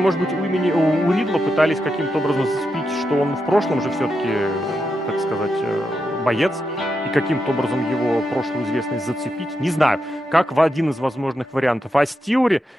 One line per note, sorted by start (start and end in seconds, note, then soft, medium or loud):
0.00 0.19 D3 soft
0.00 0.55 A3 soft
0.00 0.38 C4 soft
0.00 0.55 C4 soft
0.00 2.36 G4 soft
0.20 0.55 D3 soft
0.56 0.92 G3 soft
0.56 1.06 D4 soft
0.92 1.63 G3 soft
1.10 1.26 F#4 soft
1.27 2.00 D4 soft
1.27 1.78 G4 soft
1.64 3.11 G3 soft
1.84 2.00 F#4 soft
2.00 3.54 D4 soft
2.00 2.61 G4 medium
2.37 5.87 B4 soft
2.59 2.76 D4 soft
2.74 3.28 B3 soft
2.74 5.91 E4 soft
3.12 3.50 G3 soft
3.51 3.87 E3 soft
3.51 4.12 D4 soft
3.88 4.67 E3 soft
4.10 4.32 F#4 soft
4.27 5.08 G3 soft
4.27 5.10 G4 soft
4.68 6.33 E3 soft
5.09 6.76 G3 soft
5.09 6.33 G4 soft
5.92 6.78 D4 soft
6.34 6.77 E3 soft
6.77 10.34 G3 soft
6.77 10.36 D4 soft
6.77 10.33 D4 soft
6.77 10.37 E4 soft
6.82 10.38 B4 soft